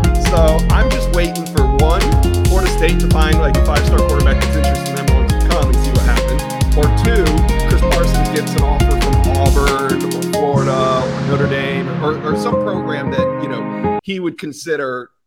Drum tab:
HH |xxxxxxx-xxxxxxx-|xxxxxxo-xxxxxxx-|xxxxxxx-xxxxxxx-|xxxxxxo-xxxxxxx-|
CP |--x-----x-------|--x-----x-------|--x-----x-------|--x-----x-------|
SD |--o-----o-------|--o-----o-------|--o-----o-------|--o-----o-------|
BD |o--o--o-------o-|o--o--o-----o-o-|o--o--o-------o-|o--o--o-----o-o-|

HH |xxxxxxx-xxxxxxx-|xxxxxxo-xxxxxxx-|----------------|----------------|
CP |--x-----x-------|--x-----x-------|----------------|----------------|
SD |--o-----o-------|--o-----o-------|----------------|----------------|
BD |o--o--o-------o-|o--o--o---------|----------------|----------------|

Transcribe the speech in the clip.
So I'm just waiting for one Florida State to find like a five star quarterback that's interested in them wants to come and see what happens. Or two, Chris Parsons gets an offer from Auburn or Florida or Notre Dame or, or, or some program that, you know, he would consider